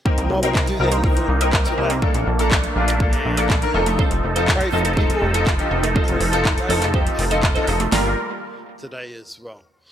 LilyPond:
<<
  \new Staff \with { instrumentName = "Synth arpeggio sound" } { \time 4/4 \key g \minor \tempo 4 = 122 bes16 r8. bes'16 r8 c''16 r8. ees''16 bes'16 r16 ees''16 c'16 | a16 r8. a'16 r8 bes'16 r8. d''16 a'16 r16 ees''16 a16 | f16 r8. f'16 r8 a'16 r8. ees''16 f'16 r16 ees''16 a16 | f16 r8. f'16 r8 a'16 r8. ees''16 f'16 r16 ees''16 a16 |
<g bes f'>8 r2. r8 | }
  \new Staff \with { instrumentName = "Grand piano" } { \time 4/4 \key g \minor <c' ees' bes'>8 r16 <c' ees' bes'>8 r16 <c' ees' bes'>16 r16 <c' ees' bes'>8 r16 <c' ees' bes'>16 r16 <c' ees' bes'>8 r16 | <bes d' a'>8 r16 <bes d' a'>8 r16 <bes d' f'>16 r16 <bes d' a'>8 r16 <bes d' a'>16 r16 <bes d' bes'>16 <ees' f' a'>8~ | <ees' f' a'>8 r16 <ees' f' a'>8 r16 <ees' f' a'>16 r16 <ees' f' a'>8 r16 <ees' f' a'>16 r16 <ees' f' g'>8 r16 | <ees' f' a'>8 r16 <ees' f' a'>8 r16 <ees' f' a'>16 r16 <ees' f' g'>8 r16 <ees' f' a'>16 r16 <ees' f' a'>8 r16 |
<f' g' bes'>8 r2. r8 | }
  \new Staff \with { instrumentName = "Clean electric guitar" } { \time 4/4 \key g \minor r1 | r1 | <c' ees' a' c''>8 r16 <c' ees' a' c''>16 r8 <c' ees' a' c''>16 <c' ees' a' c''>16 <c' ees' a' c''>8 r16 <c' ees' a' c''>16 r4 | <c' ees' a' c''>8 r16 <c' ees' a' c''>16 r8 <c' ees' a' c''>16 <c' ees' a' c''>16 <c' ees' a' c''>8 r16 <c' ees' a' c''>16 r16 <c' ees' a' c''>16 <c' ees' a' c''>16 r16 |
<bes d' f' bes'>16 r2. r8. | }
  \new Staff \with { instrumentName = "Supersaw synth" } { \time 4/4 \key g \minor << { <c ees'>1 | <a d'>2.~ <a d'>8 <f a'>8~ | <f a'>1~ | <f a'>1 |
<g f' bes'>8 r2. r8 | } \\ { bes1~ | bes2.~ bes8 ees'8~ | ees'1~ | ees'1 |
r1 | } >> }
  \new Staff \with { instrumentName = "Analog synth bass" } { \clef bass \time 4/4 \key g \minor r16 c,16 c,4 c,4 c,4 c,8~ | c,16 bes,,16 bes,,4 bes,,4 bes,,4 f,,8~ | f,,16 f,,16 f,,4 f,,4 f,,4 f,,8~ | f,,16 f,,16 f,,4 f,,4 f,,4 f,,8 |
g,,8 r2. r8 | }
  \new DrumStaff \with { instrumentName = "Drums" } \drummode { \time 4/4 bd16 hh8 hh16 <hc bd>16 hh8 hh16 bd16 hh8 hh16 <hc bd>16 hh8 hh16 | bd16 hh8 hh16 <hc bd>16 hh8 hh16 bd16 hh8 hh16 <hc bd>16 hh8 hh16 | bd16 hh8 hh16 <hc bd>16 hh8 hh16 bd16 hh8 hh16 <hc bd>16 hh8 hh16 | bd16 hh16 hho16 hh16 <hc bd>16 hh16 hho16 <hc hh>16 bd16 hh16 hho16 hh16 <hc bd>16 hh16 hho16 hh16 |
<hho sn>4 r4 r4 r4 | }
>>